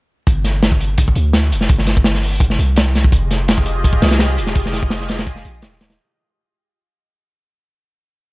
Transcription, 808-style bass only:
0, 0, Header, 1, 2, 480
1, 0, Start_track
1, 0, Tempo, 357143
1, 363, Time_signature, 4, 2, 24, 8
1, 11194, End_track
2, 0, Start_track
2, 0, Title_t, "808-style bass"
2, 0, Program_c, 0, 38
2, 363, Note_on_c, 0, 31, 100
2, 1544, Note_off_c, 0, 31, 0
2, 1559, Note_on_c, 0, 38, 98
2, 2039, Note_on_c, 0, 29, 85
2, 2059, Note_off_c, 0, 38, 0
2, 2258, Note_off_c, 0, 29, 0
2, 2278, Note_on_c, 0, 31, 97
2, 3462, Note_off_c, 0, 31, 0
2, 3479, Note_on_c, 0, 36, 97
2, 4183, Note_off_c, 0, 36, 0
2, 4197, Note_on_c, 0, 29, 97
2, 5382, Note_off_c, 0, 29, 0
2, 5404, Note_on_c, 0, 36, 100
2, 5885, Note_on_c, 0, 27, 89
2, 5906, Note_off_c, 0, 36, 0
2, 6101, Note_off_c, 0, 27, 0
2, 6123, Note_on_c, 0, 29, 97
2, 7305, Note_off_c, 0, 29, 0
2, 7324, Note_on_c, 0, 34, 99
2, 7562, Note_on_c, 0, 27, 86
2, 7582, Note_off_c, 0, 34, 0
2, 8024, Note_off_c, 0, 27, 0
2, 11194, End_track
0, 0, End_of_file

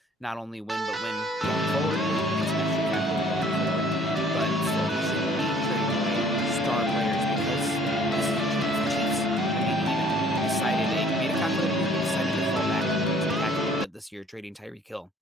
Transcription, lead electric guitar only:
0, 0, Header, 1, 2, 480
1, 0, Start_track
1, 0, Tempo, 494641
1, 1397, Time_signature, 4, 2, 24, 8
1, 13433, End_track
2, 0, Start_track
2, 0, Title_t, "Lead electric guitar"
2, 0, Program_c, 0, 29
2, 676, Note_on_c, 0, 69, 70
2, 906, Note_on_c, 0, 71, 76
2, 924, Note_off_c, 0, 69, 0
2, 1368, Note_on_c, 0, 69, 84
2, 1406, Note_off_c, 0, 71, 0
2, 1852, Note_on_c, 0, 73, 84
2, 1877, Note_off_c, 0, 69, 0
2, 2342, Note_off_c, 0, 73, 0
2, 2346, Note_on_c, 0, 76, 84
2, 2846, Note_off_c, 0, 76, 0
2, 2847, Note_on_c, 0, 78, 85
2, 3326, Note_on_c, 0, 76, 93
2, 3337, Note_off_c, 0, 78, 0
2, 4027, Note_off_c, 0, 76, 0
2, 4031, Note_on_c, 0, 74, 90
2, 4268, Note_off_c, 0, 74, 0
2, 4272, Note_on_c, 0, 73, 86
2, 4522, Note_off_c, 0, 73, 0
2, 4533, Note_on_c, 0, 69, 74
2, 4742, Note_off_c, 0, 69, 0
2, 4746, Note_on_c, 0, 71, 82
2, 5226, Note_off_c, 0, 71, 0
2, 5230, Note_on_c, 0, 69, 89
2, 5709, Note_off_c, 0, 69, 0
2, 5713, Note_on_c, 0, 74, 89
2, 6193, Note_on_c, 0, 77, 95
2, 6210, Note_off_c, 0, 74, 0
2, 6665, Note_off_c, 0, 77, 0
2, 6669, Note_on_c, 0, 79, 92
2, 7143, Note_off_c, 0, 79, 0
2, 7147, Note_on_c, 0, 77, 99
2, 7834, Note_off_c, 0, 77, 0
2, 7881, Note_on_c, 0, 76, 95
2, 8127, Note_off_c, 0, 76, 0
2, 8148, Note_on_c, 0, 74, 92
2, 8366, Note_on_c, 0, 76, 89
2, 8380, Note_off_c, 0, 74, 0
2, 8602, Note_off_c, 0, 76, 0
2, 8606, Note_on_c, 0, 77, 93
2, 9096, Note_off_c, 0, 77, 0
2, 9105, Note_on_c, 0, 79, 102
2, 9583, Note_on_c, 0, 81, 104
2, 9586, Note_off_c, 0, 79, 0
2, 10064, Note_off_c, 0, 81, 0
2, 10069, Note_on_c, 0, 79, 96
2, 10543, Note_on_c, 0, 76, 89
2, 10548, Note_off_c, 0, 79, 0
2, 11009, Note_off_c, 0, 76, 0
2, 11013, Note_on_c, 0, 73, 101
2, 12188, Note_on_c, 0, 69, 78
2, 12241, Note_off_c, 0, 73, 0
2, 12427, Note_off_c, 0, 69, 0
2, 12431, Note_on_c, 0, 71, 90
2, 12904, Note_off_c, 0, 71, 0
2, 12908, Note_on_c, 0, 69, 96
2, 13406, Note_off_c, 0, 69, 0
2, 13433, End_track
0, 0, End_of_file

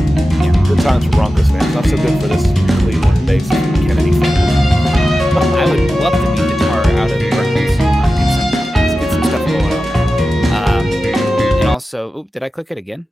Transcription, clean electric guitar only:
0, 0, Header, 1, 2, 480
1, 0, Start_track
1, 0, Tempo, 476190
1, 1139, Time_signature, 4, 2, 24, 8
1, 11838, End_track
2, 0, Start_track
2, 0, Title_t, "Clean electric guitar"
2, 0, Program_c, 0, 27
2, 0, Note_on_c, 0, 61, 75
2, 117, Note_off_c, 0, 61, 0
2, 169, Note_on_c, 0, 63, 77
2, 357, Note_off_c, 0, 63, 0
2, 407, Note_on_c, 0, 65, 72
2, 596, Note_off_c, 0, 65, 0
2, 1137, Note_on_c, 0, 68, 76
2, 1322, Note_off_c, 0, 68, 0
2, 1617, Note_on_c, 0, 66, 75
2, 1802, Note_off_c, 0, 66, 0
2, 1850, Note_on_c, 0, 61, 75
2, 2038, Note_off_c, 0, 61, 0
2, 2087, Note_on_c, 0, 63, 75
2, 2276, Note_off_c, 0, 63, 0
2, 2331, Note_on_c, 0, 65, 66
2, 2518, Note_off_c, 0, 65, 0
2, 3053, Note_on_c, 0, 68, 77
2, 3239, Note_off_c, 0, 68, 0
2, 3533, Note_on_c, 0, 66, 72
2, 3719, Note_off_c, 0, 66, 0
2, 3772, Note_on_c, 0, 61, 68
2, 3959, Note_off_c, 0, 61, 0
2, 4010, Note_on_c, 0, 63, 72
2, 4197, Note_off_c, 0, 63, 0
2, 4251, Note_on_c, 0, 65, 70
2, 4438, Note_off_c, 0, 65, 0
2, 4975, Note_on_c, 0, 68, 74
2, 5161, Note_off_c, 0, 68, 0
2, 5451, Note_on_c, 0, 66, 74
2, 5638, Note_off_c, 0, 66, 0
2, 5692, Note_on_c, 0, 61, 66
2, 5879, Note_off_c, 0, 61, 0
2, 5940, Note_on_c, 0, 63, 71
2, 6124, Note_off_c, 0, 63, 0
2, 6180, Note_on_c, 0, 65, 69
2, 6364, Note_off_c, 0, 65, 0
2, 6899, Note_on_c, 0, 68, 71
2, 7083, Note_off_c, 0, 68, 0
2, 7378, Note_on_c, 0, 66, 72
2, 7563, Note_off_c, 0, 66, 0
2, 7615, Note_on_c, 0, 61, 68
2, 7801, Note_off_c, 0, 61, 0
2, 7858, Note_on_c, 0, 63, 75
2, 8043, Note_off_c, 0, 63, 0
2, 8100, Note_on_c, 0, 65, 68
2, 8284, Note_off_c, 0, 65, 0
2, 8821, Note_on_c, 0, 68, 74
2, 9006, Note_off_c, 0, 68, 0
2, 9296, Note_on_c, 0, 66, 77
2, 9482, Note_off_c, 0, 66, 0
2, 9537, Note_on_c, 0, 61, 72
2, 9723, Note_off_c, 0, 61, 0
2, 9779, Note_on_c, 0, 63, 77
2, 9965, Note_off_c, 0, 63, 0
2, 10025, Note_on_c, 0, 65, 68
2, 10209, Note_off_c, 0, 65, 0
2, 10747, Note_on_c, 0, 68, 71
2, 10930, Note_off_c, 0, 68, 0
2, 11225, Note_on_c, 0, 66, 75
2, 11410, Note_off_c, 0, 66, 0
2, 11468, Note_on_c, 0, 61, 68
2, 11651, Note_off_c, 0, 61, 0
2, 11707, Note_on_c, 0, 63, 74
2, 11838, Note_off_c, 0, 63, 0
2, 11838, End_track
0, 0, End_of_file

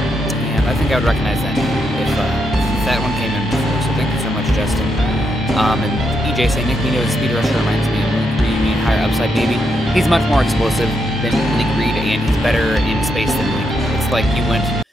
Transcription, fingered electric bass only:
0, 0, Header, 1, 2, 480
1, 0, Start_track
1, 0, Key_signature, -1, "minor"
1, 0, Tempo, 975610
1, 286, Time_signature, 4, 2, 24, 8
1, 7294, End_track
2, 0, Start_track
2, 0, Title_t, "Fingered electric bass"
2, 0, Program_c, 0, 33
2, 0, Note_on_c, 0, 33, 88
2, 117, Note_off_c, 0, 33, 0
2, 285, Note_on_c, 0, 26, 89
2, 441, Note_off_c, 0, 26, 0
2, 524, Note_on_c, 0, 29, 90
2, 680, Note_off_c, 0, 29, 0
2, 770, Note_on_c, 0, 29, 88
2, 924, Note_off_c, 0, 29, 0
2, 1011, Note_on_c, 0, 26, 97
2, 1165, Note_off_c, 0, 26, 0
2, 1246, Note_on_c, 0, 31, 82
2, 1557, Note_off_c, 0, 31, 0
2, 1732, Note_on_c, 0, 33, 88
2, 2041, Note_off_c, 0, 33, 0
2, 2208, Note_on_c, 0, 26, 77
2, 2363, Note_off_c, 0, 26, 0
2, 2449, Note_on_c, 0, 29, 86
2, 2604, Note_off_c, 0, 29, 0
2, 2696, Note_on_c, 0, 29, 91
2, 2848, Note_off_c, 0, 29, 0
2, 2935, Note_on_c, 0, 26, 96
2, 3088, Note_off_c, 0, 26, 0
2, 3169, Note_on_c, 0, 31, 77
2, 3479, Note_off_c, 0, 31, 0
2, 3655, Note_on_c, 0, 33, 91
2, 3962, Note_off_c, 0, 33, 0
2, 4127, Note_on_c, 0, 26, 84
2, 4282, Note_off_c, 0, 26, 0
2, 4366, Note_on_c, 0, 29, 92
2, 4521, Note_off_c, 0, 29, 0
2, 4614, Note_on_c, 0, 29, 82
2, 4766, Note_off_c, 0, 29, 0
2, 4854, Note_on_c, 0, 26, 92
2, 5007, Note_off_c, 0, 26, 0
2, 5084, Note_on_c, 0, 31, 88
2, 5395, Note_off_c, 0, 31, 0
2, 5568, Note_on_c, 0, 33, 96
2, 5878, Note_off_c, 0, 33, 0
2, 6042, Note_on_c, 0, 26, 87
2, 6198, Note_off_c, 0, 26, 0
2, 6282, Note_on_c, 0, 29, 87
2, 6438, Note_off_c, 0, 29, 0
2, 6523, Note_on_c, 0, 29, 94
2, 6679, Note_off_c, 0, 29, 0
2, 6759, Note_on_c, 0, 26, 102
2, 6916, Note_off_c, 0, 26, 0
2, 7001, Note_on_c, 0, 31, 88
2, 7294, Note_off_c, 0, 31, 0
2, 7294, End_track
0, 0, End_of_file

